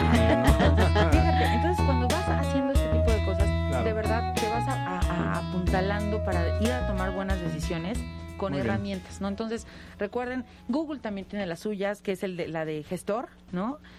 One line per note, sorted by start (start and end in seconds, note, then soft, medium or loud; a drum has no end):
0.01 0.29 E2 medium
0.15 0.40 C#4 medium
0.15 0.77 E5 medium
0.15 closed hi-hat medium
0.47 0.73 D#3 medium
0.47 kick medium
0.47 closed hi-hat medium
0.65 1.09 E2 medium
0.80 1.05 E4 medium
0.80 closed hi-hat medium
1.12 1.74 E2 medium
1.12 1.62 E4 medium
1.12 1.47 F#5 loud
1.12 kick loud
1.12 closed hi-hat medium
1.44 1.80 G#5 loud
1.44 closed hi-hat medium
1.77 2.23 E2 medium
1.77 2.02 F#4 medium
1.77 2.02 A5 medium
1.77 closed hi-hat medium
2.03 2.12 F#5 medium
2.10 2.35 G#4 medium
2.10 2.45 E5 medium
2.10 snare medium
2.10 closed hi-hat medium
2.27 2.56 E2 medium
2.43 2.67 C#4 medium
2.43 2.78 C#5 medium
2.43 closed hi-hat soft
2.75 2.99 D#3 medium
2.75 3.09 D#5 medium
2.75 kick medium
2.75 closed hi-hat medium
2.92 3.36 E2 medium
3.08 3.32 E4 medium
3.08 4.08 E5 medium
3.08 kick medium
3.08 snare soft
3.08 closed hi-hat medium
3.40 4.01 E2 medium
3.40 3.88 E4 medium
3.40 kick medium
3.40 closed hi-hat medium
3.72 closed hi-hat medium
4.04 4.50 E2 medium
4.04 4.28 F#4 medium
4.04 4.40 F#5 medium
4.04 closed hi-hat medium
4.36 4.61 G#4 medium
4.36 5.03 G#5 medium
4.36 snare medium
4.36 closed hi-hat medium
4.54 4.83 B1 medium
4.69 4.94 C#4 medium
4.69 closed hi-hat medium
5.02 5.26 D#3 medium
5.02 5.39 E5 medium
5.02 kick medium
5.02 closed hi-hat medium
5.19 5.64 E2 medium
5.34 5.59 E4 medium
5.34 closed hi-hat medium
5.67 6.29 E2 medium
5.67 6.16 E4 medium
5.67 7.59 D#5 medium
5.67 kick medium
5.67 closed hi-hat medium
5.99 closed hi-hat medium
6.32 6.77 E2 medium
6.32 6.57 F#4 medium
6.32 closed hi-hat medium
6.65 6.89 G#4 medium
6.65 snare medium
6.65 closed hi-hat medium
6.81 7.11 B1 medium
6.97 7.22 C#4 medium
6.97 closed hi-hat medium
7.30 7.54 D#4 medium
7.30 kick loud
7.30 closed hi-hat medium
7.45 7.91 E2 medium
7.62 7.87 E4 medium
7.62 kick medium
7.62 snare soft
7.62 closed hi-hat medium
7.95 8.56 E2 medium
7.95 8.43 E4 medium
7.95 kick medium
7.95 closed hi-hat medium
8.28 closed hi-hat medium
8.60 9.05 E2 medium
8.60 8.84 F#4 medium
8.60 snare soft
8.60 closed hi-hat medium
8.93 9.17 G#4 medium
8.93 snare loud
8.93 closed hi-hat medium
9.09 9.39 E2 medium
9.25 9.49 C#4 medium
9.25 9.87 E5 medium
9.25 closed hi-hat medium
9.58 9.82 D#3 medium
9.58 kick loud
9.58 closed hi-hat medium
9.74 10.19 E2 medium
9.91 10.15 E4 medium
9.91 closed hi-hat medium
10.23 10.84 E2 medium
10.23 10.71 E4 medium
10.23 10.53 F#5 loud
10.23 kick loud
10.23 closed hi-hat medium
10.55 10.88 G#5 medium
10.55 closed hi-hat medium
10.87 11.33 E2 medium
10.87 11.12 F#4 medium
10.87 11.20 A5 medium
10.87 closed hi-hat medium
11.19 11.45 G#4 medium
11.19 12.17 E5 medium
11.19 snare loud
11.19 closed hi-hat medium
11.37 11.66 E2 medium
11.54 11.77 C#4 medium
11.54 closed hi-hat medium
11.86 12.10 D#3 medium
11.86 kick medium
11.86 closed hi-hat medium
12.02 12.47 E2 medium
12.19 12.43 E4 medium
12.19 kick medium
12.19 closed hi-hat medium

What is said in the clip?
No. Entonces, fíjate, entonces cuando vas haciendo este tipo de cosas, Claro. de verdad te vas a, a- a- apuntalando para ir a tomar buenas decisiones con Muy herramientas, ¿no? Entonces, recuerden, Google también tiene las suyas, que es el de, la de gestor, ¿no?